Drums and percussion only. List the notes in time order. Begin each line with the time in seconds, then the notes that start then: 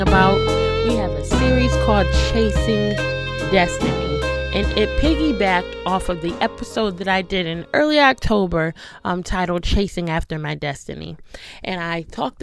0.07 kick, closed hi-hat
0.48 closed hi-hat
0.90 closed hi-hat
1.31 snare, closed hi-hat
1.72 closed hi-hat
2.14 kick, closed hi-hat
2.55 kick, closed hi-hat
2.97 closed hi-hat
3.38 closed hi-hat
3.80 snare, closed hi-hat
4.22 closed hi-hat
4.63 kick, snare, closed hi-hat
5.04 kick, closed hi-hat
5.47 closed hi-hat
5.88 closed hi-hat
6.29 snare, closed hi-hat
6.71 closed hi-hat
7.12 kick, closed hi-hat
7.53 kick, closed hi-hat
7.95 closed hi-hat
8.36 closed hi-hat
8.77 snare, closed hi-hat
9.19 closed hi-hat
9.60 kick, closed hi-hat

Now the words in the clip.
about. We have a series called Chasing Destiny, and it piggybacked off of the episode that I did in early October um, titled Chasing After My Destiny. And I talked